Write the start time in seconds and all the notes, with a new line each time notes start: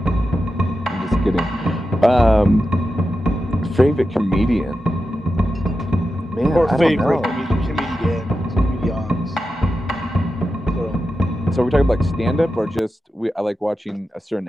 0.06 taiko, taiko low-mid, taiko mid, taiko high, high woodblock
0.33 taiko low-mid, taiko mid, taiko high, high woodblock
0.47 taiko high, high woodblock
0.59 taiko low-mid, taiko mid, taiko high, high woodblock
0.86 taiko rim, taiko high, high woodblock
0.99 taiko high, high woodblock
1.12 taiko, taiko low-mid, taiko mid, taiko high, high woodblock
1.39 taiko rim, taiko high, high woodblock
1.53 taiko high, high woodblock
1.66 taiko low-mid, taiko mid, taiko high, high woodblock
1.92 taiko low-mid, taiko mid, high woodblock
2.07 taiko high, high woodblock
2.19 taiko, taiko low-mid, taiko mid, taiko high, high woodblock
2.45 taiko low-mid, taiko mid, taiko high, high woodblock
2.60 taiko high, high woodblock
2.72 taiko low-mid, taiko mid, taiko high, high woodblock
2.99 taiko low-mid, taiko mid, taiko high, high woodblock
3.13 high woodblock
3.26 taiko, taiko low-mid, taiko mid, taiko high, high woodblock
3.53 taiko low-mid, taiko mid, taiko high, high woodblock
3.66 taiko high
3.79 taiko low-mid, taiko mid, taiko high, high woodblock
4.19 taiko high, high woodblock
4.32 taiko, taiko low-mid, taiko mid, taiko high, high woodblock
4.60 taiko high, high woodblock
4.73 high woodblock
4.86 taiko low-mid, taiko mid, taiko high, high woodblock
5.13 taiko high, high woodblock
5.26 taiko low-mid, taiko mid, taiko high, high woodblock
5.38 taiko, taiko low-mid, taiko mid, taiko high, high woodblock
5.66 taiko low-mid, taiko mid, taiko high, high woodblock
5.79 taiko high, high woodblock
5.92 taiko low-mid, taiko mid, taiko high, high woodblock
6.18 taiko high, high woodblock
6.32 taiko high, high woodblock
6.44 taiko, taiko low-mid, taiko mid, taiko high, high woodblock
6.71 taiko low-mid, taiko mid, taiko high, high woodblock
6.85 taiko high, high woodblock
6.98 taiko low-mid, taiko mid, taiko high, high woodblock
7.24 taiko rim, taiko high, high woodblock
7.38 taiko high, high woodblock
7.51 taiko, taiko low-mid, taiko mid, taiko high, high woodblock
7.78 taiko rim, taiko high, high woodblock
7.92 high woodblock
8.04 taiko low-mid, taiko mid, taiko high, high woodblock
8.30 taiko low-mid, taiko mid, high woodblock
8.44 taiko high, high woodblock
8.57 taiko, taiko low-mid, taiko mid, taiko high, high woodblock
8.83 taiko low-mid, taiko mid, taiko high, high woodblock
8.97 taiko high, high woodblock
9.10 taiko low-mid, taiko mid, taiko high, high woodblock
9.36 taiko rim, taiko high, high woodblock
9.49 taiko high, high woodblock
9.62 taiko, taiko low-mid, taiko mid, taiko high, high woodblock
9.89 taiko rim, taiko high, high woodblock
10.03 taiko high, high woodblock
10.15 taiko low-mid, taiko mid, taiko high, high woodblock
10.41 taiko low-mid, taiko mid, high woodblock
10.54 taiko high, high woodblock
10.67 taiko, taiko low-mid, taiko mid, taiko high, high woodblock
10.94 taiko low-mid, taiko mid, taiko high, high woodblock
11.08 taiko high, high woodblock
11.20 taiko low-mid, taiko mid, taiko high, high woodblock
11.47 taiko low-mid, taiko mid, taiko high, high woodblock
11.60 taiko high, high woodblock
11.73 taiko, taiko low-mid, taiko mid, taiko high, high woodblock
12.00 taiko low-mid, taiko mid, taiko high, high woodblock
12.13 taiko high, high woodblock
12.26 taiko low-mid, taiko mid, taiko high, high woodblock
12.53 high woodblock
12.66 taiko high, high woodblock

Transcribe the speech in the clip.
I'm just kidding. Um, favorite comedian. Man, or I favorite com- comedians, comedians, plural. So we're talking about like stand up or just we I like watching a certain